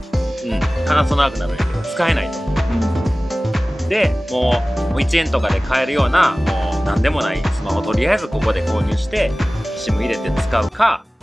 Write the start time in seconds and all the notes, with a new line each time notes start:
0.02 closed hi-hat
0.13 A1 G3 A3 C4 G4 A4 C5, kick, ride, crash, shaker
0.37 open hi-hat, shaker
0.52 G1 E5, high conga
0.62 kick, snare, clap, ride, shaker
0.76 E2 C5, snare
0.86 G3 C4 A4, snare, open hi-hat, muted conga, shaker
1.00 G3 C4 A4, kick, high conga, low conga
1.11 kick, ride, shaker
1.35 G1, open hi-hat, shaker
1.49 muted conga
1.59 A1, kick, snare, clap, ride, shaker
1.73 A2, closed hi-hat, low conga
1.84 D5, open hi-hat
2.08 A1 G3 C4 A4, kick, ride, shaker
2.22 E5
2.33 open hi-hat, shaker
2.47 G1, high conga
2.57 E5, kick, snare, clap, ride, shaker
2.71 E2, snare, clap
2.82 G3 C4 A4, open hi-hat, muted conga, shaker
2.95 G3 C4 A4, closed hi-hat, high conga, low conga
3.06 A1, kick, ride, shaker
3.20 A1
3.30 G3 C4 A4 C5, open hi-hat, shaker
3.44 A2, closed hi-hat
3.55 kick, snare, clap, ride, shaker
3.68 high conga, low conga
3.79 E2 G3 E4 D5, open hi-hat, muted conga, shaker
3.93 closed hi-hat
4.03 E2 E3 D4 G4 D5, kick, ride, shaker
4.28 open hi-hat, shaker
4.42 D2 F5, high conga
4.52 kick, snare, clap, ride, shaker
4.66 B1 D5, snare
4.76 E3 D4 G4, snare, open hi-hat, muted conga, shaker
4.90 E3 D4 G4, kick, high conga, low conga
5.01 kick, ride, shaker
5.26 D2, open hi-hat, shaker
5.39 muted conga
5.49 E2, kick, snare, clap, ride, shaker
5.63 E1, closed hi-hat, low conga
5.74 E5, open hi-hat
5.98 E2 E3 D4 G4, kick, ride, shaker
6.13 E5
6.23 open hi-hat, shaker
6.37 D2, high conga
6.47 G5, kick, snare, clap, ride, shaker
6.61 B1, snare, clap
6.72 E3 D4 G4, open hi-hat, muted conga, shaker
6.85 E3 D4 G4, closed hi-hat, high conga, low conga
6.96 E2, kick, ride, shaker
7.09 E2, high conga
7.21 E3 D4 G4 E5, open hi-hat, shaker
7.35 E1, closed hi-hat
7.45 kick, snare, clap, ride, shaker
7.59 high conga, low conga
7.69 E2 E3 D4 E4, open hi-hat, muted conga, shaker
7.83 closed hi-hat
7.93 A1 G3 A3 C4 G4 A4 C5, kick, ride, shaker
8.18 open hi-hat, shaker
8.32 G1 E5, high conga
8.43 kick, snare, clap, ride, shaker
8.56 E2 C5, snare
8.67 G3 C4 A4, snare, open hi-hat, muted conga, shaker
8.81 G3 C4 A4, kick, high conga, low conga
8.91 kick, ride, shaker
9.15 G1, open hi-hat, shaker
9.30 muted conga
9.40 A1, kick, snare, clap, ride, shaker
9.54 A2, closed hi-hat, low conga
9.65 D5, open hi-hat
9.89 A1 G3 C4 A4, kick, ride, shaker
10.03 E5
10.13 open hi-hat, shaker
10.27 G1, high conga
10.38 E5, kick, snare, clap, ride, shaker
10.52 E2, snare, clap
10.62 G3 C4 A4, open hi-hat, muted conga, shaker